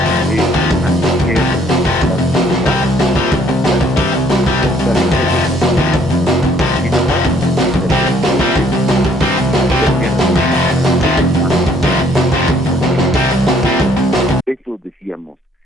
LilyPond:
<<
  \new Staff \with { instrumentName = "Distorted electric guitar" } { \clef bass \time 4/4 \key f \dorian \tempo 4 = 183 <f, c f>8 <f, c>8 <f, c>8 <f, c f>8 <f, c>8 <f, c>8 <f, c>8 <f, c>8 | <f, c f>8 <f, c>8 <f, c>8 <f, c f>8 <f, c>8 <f, c>8 <f, c>8 <f, c>8 | <c g c'>8 <c g>8 <c g>8 <c g c'>8 <c g>8 <c g>8 <c g>8 <c g>8 | <c g c'>8 <c g>8 <c g>8 <c g c'>8 <c g>8 <c g>8 <c g>8 <f, c f>8 |
<f, c f>8 <f, c>8 <f, c>8 <f, c f>8 <f, c>8 <f, c>8 <f, c>8 <f, c>8 | <f, c f>8 <f, c>8 <f, c>8 <f, c f>8 <f, c>8 <f, c>8 <f, c>8 <f, c>8 | <c g c'>8 <c g>8 <c g>8 <c g c'>8 <c g>8 <c g>8 <c g>8 <c g>8 | <c g c'>8 <c g>8 <c g>8 <c g c'>8 <c g>8 <c g>8 <c g>8 <f, c f>8 |
<f, c f>8 <f, c>8 <f, c>8 <f, c f>8 <f, c>8 <f, c>8 <f, c>8 <f, c>8 | <f, c f>8 <f, c>8 <f, c>8 <f, c f>8 <f, c>8 <f, c>8 <f, c>8 <f, c>8 | <c g c'>8 <c g>8 <c g>8 <c g c'>8 <c g>8 <c g>8 <c g>8 <c g>8 | }
  \new Staff \with { instrumentName = "Overdriven electric guitar" } { \clef bass \time 4/4 \key f \dorian r1 | r1 | r1 | r1 |
r1 | r1 | <c g c'>8 <c g>8 <c g>8 <c g c'>8 <c g>8 <c g>8 <c g>8 <c g>8 | <c g c'>8 <c g>8 <c g>8 <c g c'>8 <c g>8 <c g>8 <c g>8 <f, c f>8 |
<f, c f>8 <f, c>8 <f, c>8 <f, c f>8 <f, c>8 <f, c>8 <f, c>8 <f, c>8 | <f, c f>8 <f, c>8 <f, c>8 <f, c f>8 <f, c>8 <f, c>8 <f, c>8 <f, c>8 | <c g c'>8 <c g>8 <c g>8 <c g c'>8 <c g>8 <c g>8 <c g>8 <c g>8 | }
  \new Staff \with { instrumentName = "Picked electric bass" } { \clef bass \time 4/4 \key f \dorian f,,8 f,,8 f,,8 ees,8 f,,8 f,8 f,,8 f,,8 | c,8 f,,8 f,,4 f,,8 f,,8 bes,,8 b,,8 | c,8 c,8 c,8 bes,8 c,8 c8 c,8 c,8 | g,8 c,8 c,4 c,8 c,8 f,8 f,,8 |
f,,8 f,,8 f,,8 ees,8 f,,8 f,8 f,,8 f,,8 | c,8 f,,8 f,,4 f,,8 f,,8 bes,,8 b,,8 | c,8 c,8 c,8 bes,8 c,8 c8 c,8 c,8 | g,8 c,8 c,4 c,8 c,8 f,8 f,,8 |
f,,8 f,,8 f,,8 ees,8 f,,8 f,8 f,,8 f,,8 | c,8 f,,8 f,,4 f,,8 f,,8 bes,,8 f,,8 | c,8 c,8 c,8 bes,8 c,8 c8 c,8 c,8 | }
  \new DrumStaff \with { instrumentName = "Drums" } \drummode { \time 4/4 hho8 hho8 <hho sn>8 <hho bd>8 <hho bd>8 hho8 <hho sn>8 <hho bd>8 | <hho bd>8 hho8 <hho sn>8 <hho bd>8 <hho bd>8 hho8 <hho sn>8 sn8 | <hho bd>8 hho8 <hho sn>8 <hho bd>8 <hho bd>8 hho8 <hho sn>8 <hho bd>8 | <hho bd>8 hho8 <hho sn>8 <hho bd>8 <hho bd>8 hho8 <hho sn>8 <hho bd>8 |
hho8 hho8 <hho sn>8 <hho bd>8 <hho bd>8 hho8 <hho sn>8 <hho bd>8 | <hho bd>8 hho8 <hho sn>8 <hho bd>8 <hho bd>8 hho8 <hho sn>8 <hho bd>8 | <hho bd>8 hho8 <hho sn>8 <hho bd>8 <hho bd>8 hho8 <hho sn>8 <hho bd>8 | <hho bd>8 hho8 <hho sn>8 <hho bd>8 <hho bd>8 hho8 <hho sn>8 <hho bd>8 |
hho8 hho8 <hho sn>8 <hho bd>8 <hho bd>8 hho8 <hho sn>8 <hho bd>8 | <hho bd>8 hho8 <hho sn>8 <hho bd>8 <hho bd>8 hho8 sn8 sn8 | <hho bd>8 hho8 <hho sn>8 <hho bd>8 <hho bd>8 hho8 <hho sn>8 <hho bd>8 | }
>>